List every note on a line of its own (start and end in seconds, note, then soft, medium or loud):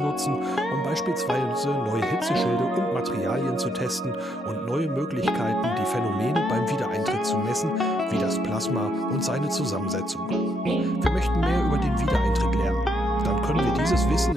0.00 2.31 F#3 medium
0.00 2.32 A#3 medium
0.00 2.33 C#4 medium
0.00 2.33 D#4 medium
0.00 0.57 F#4 medium
0.00 5.22 A#4 medium
0.00 8.11 C#5 medium
0.00 5.22 D#5 medium
0.00 2.34 F5 medium
0.00 2.34 C#6 medium
0.58 1.25 A#4 loud
1.30 2.02 G#4 medium
2.02 2.21 F#4 medium
2.22 3.61 F4 medium
2.34 5.21 F#3 medium
2.34 5.21 A#3 medium
2.34 5.22 C#4 medium
2.34 5.23 D#4 medium
2.34 5.23 D#6 medium
2.40 5.23 A#4 medium
5.23 8.09 F#3 medium
5.23 8.10 A3 medium
5.23 10.63 A3 medium
5.23 8.11 C#4 medium
5.23 10.64 E5 medium
5.23 14.33 C#6 medium
5.27 8.11 E4 medium
5.27 5.63 G#4 loud
5.27 8.12 G#5 medium
5.64 6.36 F#4 medium
6.36 7.08 A4 loud
7.08 7.75 G#4 medium
7.80 8.00 F#4 medium
7.99 9.39 E4 medium
8.12 10.26 F#3 medium
8.12 10.27 A3 medium
8.12 10.28 C#4 medium
8.12 10.28 E4 medium
8.12 10.65 G#5 medium
8.18 10.29 G#4 medium
10.30 10.67 F#3 medium
10.30 10.68 A3 medium
10.30 10.68 C#4 soft
10.30 10.68 E4 soft
10.30 10.68 G#4 medium
10.65 13.52 F3 medium
10.65 14.33 G#3 medium
10.65 13.52 A#3 medium
10.65 13.53 C4 medium
10.65 14.33 F5 medium
10.65 14.33 A#5 medium
10.70 13.54 G#3 medium
10.70 13.54 C#4 medium
11.04 12.09 A#1 loud
11.04 11.42 G#4 loud
11.43 11.88 G4 medium
11.88 12.03 F4 medium
12.08 12.13 C5 medium
12.13 13.89 A#1 medium
12.13 12.86 A#4 loud
12.87 13.58 G#4 medium
13.55 14.33 F3 medium
13.55 14.33 A#3 medium
13.55 14.33 C4 medium
13.55 14.33 C#4 medium
13.59 13.76 G4 medium
13.59 13.65 G4 medium
13.66 14.33 G#4 medium
13.79 14.33 F4 medium
13.93 14.33 A#1 loud